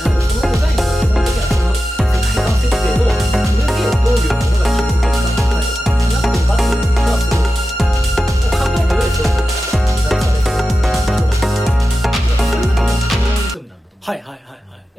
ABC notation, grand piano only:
X:1
M:4/4
L:1/16
Q:"Swing 16ths" 1/4=124
K:Bbm
V:1 name="Grand piano"
[F,FAcfa] z2 [F,FAcfa] z2 [F,FAcfa]3 [F,FAcfa] z2 [F,FAcfa] z3 | [A,GAceg] z2 [A,GAceg] z2 [A,GAceg]3 [A,GAceg] z [A,GAceg] z2 [GAceb]2 | [B,ABdfa] z2 [B,ABdfa] z2 [B,ABdfa]3 [B,ABdfa] z2 [B,ABdfa] z3 | [B,ABdfa] z2 [B,ABdfa] z2 [B,ABdfa]3 [B,ABdfa] z2 [F,ABdfa] z3 |
[F,FAcfa] z2 [F,FAcfa] z2 [F,FAcfa]3 [F,FAcfa] z2 [F,FAcfa] z3 | [A,GAceg] z2 [A,GAceg] z2 [A,GAceg]3 [A,GAceg] z [A,GAceg] z2 [GAceb]2 | [B,ABdfa] z2 [B,ABdfa] z2 [B,ABdfa]3 [B,ABdfa] z2 [B,ABdfa] z3 |]